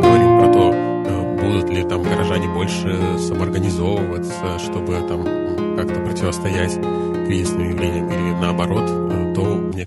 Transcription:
0.00 0.71 F3 medium
0.00 2.01 F4 medium
0.06 1.37 A#2 medium
0.40 1.03 D4 soft
0.72 1.99 F3 medium
1.05 1.99 D4 soft
1.38 2.02 F2 medium
2.04 3.96 F2 medium
2.04 2.35 F3 soft
2.04 2.69 G#3 soft
2.04 3.34 D#4 soft
2.04 3.00 G#4 medium
2.36 4.29 F3 soft
2.69 3.65 G#3 soft
3.01 4.94 G#4 soft
3.34 4.00 D#4 soft
3.65 4.63 G#3 soft
3.97 5.88 F2 medium
4.30 6.20 F3 medium
4.63 5.57 G#3 soft
4.94 6.83 G#4 soft
5.26 5.92 D#4 soft
5.58 6.53 G#3 soft
5.89 7.77 F2 medium
6.20 8.10 F3 medium
6.53 7.45 G#3 medium
6.83 8.76 G#4 medium
7.14 7.81 D#4 medium
7.45 8.42 G#3 soft
7.78 9.72 F2 medium
8.10 9.72 F3 medium
8.44 9.43 G#3 soft
8.76 9.72 G#4 soft
9.10 9.72 D#4 soft
9.44 9.72 G#3 soft

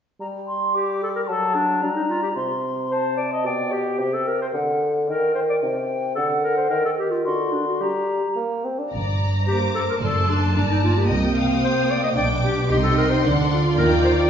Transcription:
0.20 1.30 G3 soft
0.20 0.26 A#5 soft
0.47 0.76 C6 soft
0.74 1.00 G4 soft
0.74 1.29 D6 soft
1.03 1.09 A4 soft
1.16 1.22 A#4 soft
1.27 1.84 F#3 soft
1.27 1.56 A4 soft
1.27 1.83 A5 soft
1.55 1.83 D4 soft
1.81 2.35 G3 soft
1.81 1.89 D4 soft
1.81 2.36 A#5 soft
1.96 2.02 D#4 soft
2.09 2.22 F4 soft
2.23 2.29 G4 soft
2.36 3.47 C3 soft
2.36 2.94 C6 soft
2.91 3.17 C5 soft
2.91 3.49 A5 soft
3.17 3.31 D5 soft
3.33 3.46 D#5 soft
3.45 4.01 B2 soft
3.45 3.74 D5 medium
3.45 3.99 G5 soft
3.72 4.00 G4 soft
3.99 4.53 C3 soft
3.99 4.15 G4 medium
3.99 4.56 G5 soft
4.14 4.29 A4 medium
4.27 4.41 A#4 soft
4.42 4.48 C5 soft
4.54 5.10 D3 soft
4.54 5.11 F#5 soft
5.08 5.64 D#3 soft
5.08 5.33 A#4 soft
5.08 5.62 G5 soft
5.34 5.41 C5 soft
5.49 5.55 D5 soft
5.63 6.18 C3 soft
5.63 6.15 G5 soft
6.16 6.69 D3 soft
6.16 6.28 A4 medium
6.16 6.69 F#5 soft
6.43 6.56 A#4 soft
6.57 6.70 C5 soft
6.70 7.27 D#3 soft
6.70 6.83 A#4 medium
6.70 7.00 G5 soft
6.85 6.91 A4 soft
6.98 7.12 G4 soft
7.11 7.24 F4 soft
7.25 7.80 D3 soft
7.25 7.54 F#4 soft
7.25 7.84 C6 soft
7.52 7.66 D4 soft
7.67 7.82 F#4 soft
7.80 8.21 G3 soft
7.80 8.37 G4 soft
7.80 8.66 A#5 soft
8.36 8.66 A#3 soft
8.65 8.80 C4 soft
8.79 8.93 D4 soft
8.92 9.44 G1 soft
8.92 9.98 G2 soft
8.92 9.43 D5 soft
8.92 9.98 A#5 soft
8.92 9.44 A#5 soft
9.47 9.98 A#3 soft
9.47 9.60 G4 soft
9.47 10.02 C5 soft
9.47 10.02 D6 soft
9.75 9.81 A4 soft
9.90 9.95 A#4 soft
10.02 10.52 F#1 soft
10.02 10.55 F#2 soft
10.02 10.56 A3 soft
10.02 10.32 A4 soft
10.02 10.54 D5 soft
10.02 11.10 A5 soft
10.02 10.55 C6 soft
10.30 10.56 D4 soft
10.55 11.06 G1 soft
10.55 11.09 G2 soft
10.55 12.13 A#3 soft
10.55 10.62 D4 soft
10.55 11.08 D5 soft
10.55 11.09 A#5 soft
10.71 10.83 D#4 soft
10.84 10.99 F4 soft
10.98 11.10 G4 soft
11.09 11.59 C2 soft
11.09 12.17 C3 soft
11.09 11.35 D#5 soft
11.09 12.14 G5 soft
11.09 12.16 D#6 soft
11.37 12.15 F5 soft
11.63 11.93 C5 medium
11.91 12.03 D5 medium
12.04 12.10 D#5 medium
12.16 12.67 B1 soft
12.16 12.70 B2 soft
12.16 12.70 D4 medium
12.16 12.29 D5 medium
12.16 12.69 G5 soft
12.16 12.69 D6 soft
12.44 12.70 G4 medium
12.70 13.21 C2 soft
12.70 13.24 C3 soft
12.70 13.25 D#4 medium
12.70 12.77 G4 medium
12.70 13.24 D#5 soft
12.70 13.23 G5 soft
12.70 13.79 C6 soft
12.83 12.96 A4 medium
12.97 13.11 A#4 medium
13.10 13.24 C5 medium
13.24 13.75 D2 soft
13.24 13.79 D3 soft
13.24 13.51 D4 soft
13.24 14.29 D5 soft
13.24 13.50 F#5 soft
13.51 14.29 F4 medium
13.51 13.59 F#5 soft
13.77 14.29 D#2 soft
13.77 14.29 D#3 soft
13.77 13.90 A#4 medium
13.77 14.29 G5 soft
13.77 14.29 A#5 soft
14.05 14.11 C5 soft
14.19 14.29 D5 soft

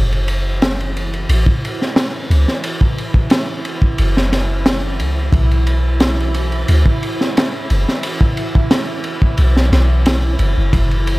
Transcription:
0.00 1.26 F#1 medium
0.00 11.18 E3 medium
0.00 11.18 E4 medium
0.12 ride soft
0.28 ride medium
0.62 snare loud
0.62 ride medium
0.80 ride soft
0.97 ride medium
1.13 ride soft
1.29 1.45 A1 medium
1.29 ride medium
1.46 kick medium
1.65 ride medium
1.82 snare soft
1.96 snare loud
1.96 ride medium
2.30 2.46 C#2 medium
2.30 ride medium
2.48 snare soft
2.63 ride medium
2.81 kick medium
2.98 ride medium
3.14 kick medium
3.30 snare loud
3.30 ride medium
3.65 ride medium
3.82 kick medium
3.98 5.01 F#1 medium
3.98 ride medium
4.17 snare soft
4.32 snare soft
4.32 ride medium
4.66 snare loud
4.66 ride medium
5.00 5.30 C#2 loud
5.00 ride medium
5.32 6.65 B1 loud
5.32 kick loud
5.32 ride medium
5.51 ride soft
5.67 ride medium
6.00 snare loud
6.00 ride medium
6.20 ride soft
6.34 ride medium
6.52 ride soft
6.68 6.84 D2 medium
6.68 ride medium
6.86 kick medium
7.03 ride medium
7.21 snare soft
7.37 snare loud
7.37 ride medium
7.70 7.86 F#1 medium
7.70 ride medium
7.88 snare soft
8.03 ride medium
8.21 kick medium
8.37 ride medium
8.55 kick medium
8.71 snare loud
8.71 ride medium
9.04 ride medium
9.22 kick medium
9.37 9.71 B1 medium
9.37 ride medium
9.57 snare soft
9.72 10.36 B1 medium
9.72 snare soft
9.72 ride medium
10.06 snare loud
10.06 ride medium
10.39 10.55 F#1 medium
10.39 ride medium
10.57 10.71 F#1 medium
10.73 11.18 F#1 medium
10.73 kick loud
10.73 ride medium
10.91 ride soft
11.07 ride medium

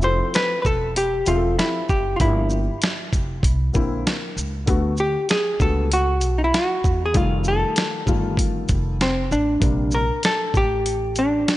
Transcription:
0.00 0.19 F1 loud
0.00 0.91 F3 medium
0.00 0.91 C4 medium
0.00 shaker soft
0.04 0.92 E4 medium
0.04 0.92 A4 medium
0.04 0.35 C5 loud
0.34 0.59 B4 loud
0.34 snare loud
0.34 closed hi-hat medium
0.62 1.23 E1 medium
0.62 0.97 A4 loud
0.62 0.66 B4 medium
0.62 kick medium
0.62 shaker medium
0.96 1.29 G4 medium
0.96 closed hi-hat loud
1.26 1.55 E1 medium
1.26 1.74 F3 medium
1.26 1.74 C4 medium
1.26 1.58 F4 medium
1.26 1.36 G#4 medium
1.26 1.74 E5 medium
1.26 closed hi-hat medium
1.26 shaker medium
1.35 1.78 A4 medium
1.59 1.90 E4 medium
1.59 snare loud
1.59 closed hi-hat medium
1.89 2.17 F#1 loud
1.89 2.16 G4 medium
1.89 kick medium
1.89 shaker soft
2.16 2.67 G1 loud
2.16 2.58 F3 medium
2.16 2.59 A#3 medium
2.16 2.20 F4 medium
2.16 kick loud
2.16 closed hi-hat medium
2.21 2.59 D4 medium
2.21 4.02 E4 medium
2.21 2.60 G4 medium
2.50 shaker soft
2.82 snare loud
2.82 closed hi-hat medium
3.13 3.45 F1 medium
3.13 kick medium
3.13 closed hi-hat medium
3.13 shaker medium
3.43 3.71 C2 medium
3.43 kick medium
3.43 closed hi-hat medium
3.73 4.03 A#1 medium
3.73 4.13 D3 medium
3.73 4.13 A#3 medium
3.73 4.13 C4 medium
3.73 4.14 E4 medium
3.73 kick medium
3.73 shaker soft
4.07 snare loud
4.07 closed hi-hat medium
4.37 4.64 C#2 medium
4.37 shaker medium
4.66 5.14 D2 loud
4.66 4.91 D3 medium
4.66 4.91 A3 medium
4.66 4.92 B3 medium
4.66 4.92 F#4 medium
4.66 kick loud
4.66 closed hi-hat medium
4.97 5.30 G4 medium
4.97 shaker soft
5.29 5.61 G#4 medium
5.29 snare loud
5.29 closed hi-hat medium
5.59 6.22 C#2 medium
5.59 5.84 D3 medium
5.59 5.84 A3 medium
5.59 5.85 B3 medium
5.59 5.85 F#4 medium
5.59 5.93 A4 medium
5.59 kick medium
5.59 shaker medium
5.92 6.39 F#4 medium
5.92 closed hi-hat loud
6.21 6.50 B1 medium
6.21 closed hi-hat medium
6.21 shaker soft
6.38 6.42 D#4 medium
6.44 6.54 E4 medium
6.54 7.05 F#4 medium
6.54 snare loud
6.54 closed hi-hat medium
6.84 7.12 E2 medium
6.84 kick medium
6.84 shaker soft
7.06 7.17 G#4 medium
7.13 7.62 F1 loud
7.13 8.02 D#3 medium
7.13 8.03 G3 medium
7.13 8.03 A3 medium
7.13 8.04 F4 medium
7.13 7.47 F4 medium
7.13 kick loud
7.13 closed hi-hat medium
7.44 8.29 A4 medium
7.44 shaker soft
7.76 snare loud
7.76 closed hi-hat medium
8.06 8.65 G1 loud
8.06 8.95 D#3 medium
8.06 8.95 G3 medium
8.06 8.96 A3 medium
8.06 8.96 F4 medium
8.06 kick medium
8.06 shaker medium
8.29 8.66 G4 medium
8.37 kick medium
8.37 closed hi-hat loud
8.69 9.27 F1 medium
8.69 kick medium
8.69 closed hi-hat soft
8.69 shaker medium
9.01 9.32 C4 medium
9.01 snare loud
9.01 closed hi-hat medium
9.31 9.59 A1 medium
9.31 9.95 D4 medium
9.31 shaker soft
9.60 10.09 A#1 loud
9.60 10.00 C3 medium
9.60 10.00 G3 medium
9.60 10.01 A#3 medium
9.60 10.01 D4 medium
9.60 kick loud
9.60 closed hi-hat medium
9.91 10.25 A#4 medium
9.91 shaker soft
10.23 10.56 A4 loud
10.23 snare loud
10.23 closed hi-hat medium
10.54 11.43 A1 medium
10.54 11.20 G4 loud
10.54 kick medium
10.54 shaker medium
10.86 closed hi-hat medium
11.16 11.56 D4 medium
11.16 closed hi-hat medium
11.16 shaker soft
11.48 snare loud
11.48 closed hi-hat medium

